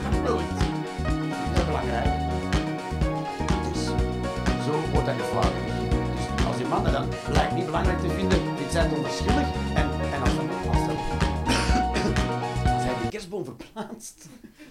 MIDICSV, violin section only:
0, 0, Header, 1, 2, 480
1, 0, Start_track
1, 0, Key_signature, -6, "minor"
1, 0, Tempo, 482315
1, 118, Time_signature, 4, 2, 24, 8
1, 13038, End_track
2, 0, Start_track
2, 0, Title_t, "Violin section"
2, 0, Program_c, 0, 48
2, 112, Note_on_c, 0, 78, 89
2, 113, Note_on_c, 0, 66, 74
2, 2962, Note_off_c, 0, 78, 0
2, 2963, Note_off_c, 0, 66, 0
2, 2997, Note_on_c, 0, 80, 92
2, 3001, Note_on_c, 0, 68, 70
2, 3708, Note_off_c, 0, 80, 0
2, 3710, Note_off_c, 0, 68, 0
2, 3722, Note_on_c, 0, 78, 89
2, 3723, Note_on_c, 0, 66, 79
2, 7527, Note_off_c, 0, 78, 0
2, 7528, Note_off_c, 0, 66, 0
2, 7801, Note_on_c, 0, 70, 74
2, 7806, Note_on_c, 0, 82, 85
2, 10402, Note_off_c, 0, 70, 0
2, 10404, Note_off_c, 0, 82, 0
2, 10432, Note_on_c, 0, 68, 74
2, 10433, Note_on_c, 0, 80, 90
2, 11377, Note_off_c, 0, 68, 0
2, 11378, Note_off_c, 0, 80, 0
2, 11389, Note_on_c, 0, 66, 83
2, 11389, Note_on_c, 0, 78, 82
2, 13038, Note_off_c, 0, 66, 0
2, 13038, Note_off_c, 0, 78, 0
2, 13038, End_track
0, 0, End_of_file